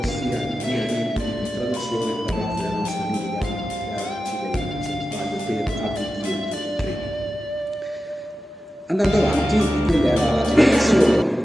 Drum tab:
CC |--------|--------|--------|x-------|
HH |xxxxxxxx|xxxxxxxx|xxxxxxxx|--------|
BD |o---o---|o---o---|o---o---|o-------|

CC |x-------|
HH |-xxxxxxx|
BD |o--o----|